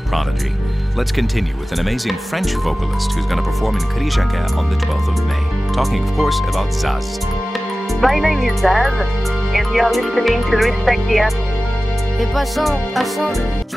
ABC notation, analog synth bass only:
X:1
M:4/4
L:1/8
Q:"Swing 16ths" 1/4=88
K:Gm
V:1 name="Analog synth bass" clef=bass
G,,,4 z D,,, z F,,, | G,,,4- G,,, D,,3 | G,,,4 z D,,, z F,,, | G,,,4 z2 F,,,2 |
G,,,4 z D,,, z F,,, |]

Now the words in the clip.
Prodigy. Let's continue with an amazing French vocalist who's going to perform in Križanka on the 12th of May. We're talking, of course, about Zaz. My name is Zaz, and you're listening to Respect the Artist. Les passants, passants, je